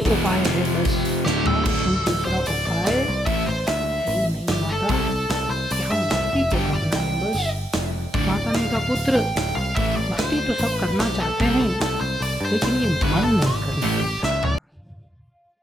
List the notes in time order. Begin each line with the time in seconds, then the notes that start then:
0.03 E1 E2 B2 E3 B3 E4, kick, open hi-hat
0.26 open hi-hat
0.45 F1 F2 C3 F3 C4 G4, snare, open hi-hat
0.65 open hi-hat
0.85 kick, open hi-hat
1.05 open hi-hat
1.25 D1 D2 A2 D3 D4 G4 A4 E5, snare
1.46 A4, floor tom
1.65 D1 D2 A2 D3 A4, kick, crash
1.85 D1
2.06 D1 A4, snare, open hi-hat
2.25 D1 C5
2.46 D1 D5, open hi-hat
2.66 A1 D5
2.85 D1 D5, snare, open hi-hat
3.08 C2
3.26 A1 A2 E3 A3 E5, kick, open hi-hat
3.46 A1 C5
3.67 D2 E5, snare, open hi-hat
4.07 A1, open hi-hat
4.47 G1, snare, open hi-hat
4.51 G4
4.69 A4
4.89 C2 C3 G3 C4 A4, kick, open hi-hat
5.08 C2
5.29 C2 A4, snare, open hi-hat
5.49 C2 C5
5.71 C2 D5, open hi-hat
5.91 G2 E5
6.10 C2 E5, snare, open hi-hat
6.33 F1
6.50 G1 G2 D3 G3, kick, open hi-hat
6.54 G5
6.72 G1 D5
6.92 C2 G5, snare, open hi-hat
7.33 G1, open hi-hat
7.73 F1, snare, open hi-hat
8.14 D1 D2 A2 D3 D5, kick, open hi-hat
8.34 D1
8.54 D1 F5, snare, open hi-hat
8.74 D1 F5
8.94 D1, open hi-hat
9.15 A1 G5
9.36 D1, snare, open hi-hat
9.55 C2 F5
9.76 A1 A2 E3 A3 E5, kick, open hi-hat
9.96 A1 D5
10.18 D2 C5, snare, open hi-hat
10.58 A1, open hi-hat
10.75 B4
10.99 B1 G4, snare, open hi-hat
11.20 A4
11.40 C2 C3 G3 C4 A4, kick, open hi-hat
11.60 C2
11.80 C2 A4, snare, open hi-hat
12.01 C2 C5
12.20 C2 D5, open hi-hat
12.41 G2
12.45 C5
12.61 C2 C5, snare, open hi-hat
12.83 F1
13.01 G1 G2 D3 G3 B4, kick, open hi-hat
13.23 G1 A4
13.42 G#1, snare, open hi-hat
13.46 G4
13.82 A1 A2 E3 A3, open hi-hat
14.23 C#2 E5, snare
14.43 D5, floor tom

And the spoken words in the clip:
उपाय है बस, और कोई दूसरा उपाय है ही नहीं माता, कि हम भक्ति को अपनाएँ बस। माता ने कहा, पुत्र, भक्ति तो सब करना चाहते हैं, लेकिन ये मन नहीं करने देता।